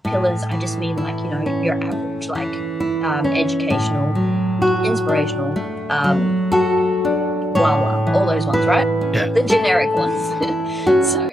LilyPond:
\new Staff \with { instrumentName = "Nylon-string guitar" } { \time 4/4 \key a \major \tempo 4 = 64 << { r1 | r2. a'4 | cis''4 b'4 a'4. fis'8 | } \\ { a,8 e8 e'8 cis'8 a8 e8 e'8 cis'8 | a,8 fis8 fis'8 d'8 a8 fis8 fis'8 d'8 | a,8 e8 e'8 cis'8 a8 e8 e'8 cis'8 | } >> }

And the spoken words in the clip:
pillars, I just mean like, you know, your average, like um, educational, inspirational, um, blah, blah, all those ones, right? Yeah. The generic ones. so